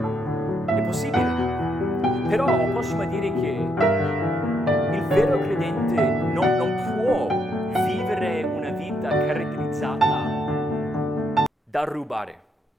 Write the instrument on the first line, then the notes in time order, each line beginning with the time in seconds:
upright piano
Already playing: D2 A2 D3 F#3 C#5 D5 E5
0.04 A4
0.26 D3
0.48 F#3
0.68 A2 E5
0.93 D3
1.14 E2 B4 F#5
1.38 B2
1.59 E3
1.81 G3
2.03 B2 G5
2.24 E3
2.46 B2 E5
2.67 G4
2.90 E3
3.12 G3
3.35 B2
3.57 E3
3.77 G2 E5
3.82 A#4
3.99 D3
4.21 E3
4.43 A#3
4.66 D3 D5
4.88 E3
5.10 D3 C#5
5.33 G4
5.55 E3
5.77 A#3
5.98 D3 E5
6.21 E3
6.42 B2 D5 F#5
6.63 F#3
6.86 A3
7.07 D4
7.30 F#3 G5
7.52 A3
7.75 F#3 F#5
7.98 B4
8.20 A3
8.43 D4
8.68 F#3
8.89 A3
9.11 D3 F#4 D5
9.35 A3
9.58 D3
9.81 A3
10.01 D3 F#5 A5
10.24 A3
10.48 D3
10.71 A3
10.94 D3
11.17 A3
11.37 D3 A5